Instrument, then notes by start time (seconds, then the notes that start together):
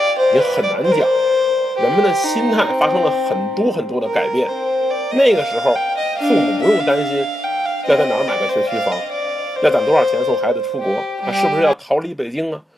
violin
Already playing: D5
0.18 C5
0.40 B4
0.63 D5
0.85 C5
0.91 A#4
0.99 C5
1.79 G4
2.24 D#4
2.69 C4
4.05 A#4
4.48 C4 C5
4.90 D5
5.11 D#5
5.33 F5
5.75 G5
5.97 D#5
6.18 D4 F5
6.62 E5
6.80 F5
7.44 G5
7.66 F5
7.85 C4 D#5
8.28 D5
8.49 C5
8.69 F5
8.91 D#5
9.12 D5
9.55 C5
10.80 G4
11.21 G3 G4
11.64 G#4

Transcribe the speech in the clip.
已经很难讲了。人们的心态发生了很多很多的改变。那个时候，父母不用担心要在哪儿买个学区房，要攒多少钱送孩子出国啊，是不是要逃离北京啊？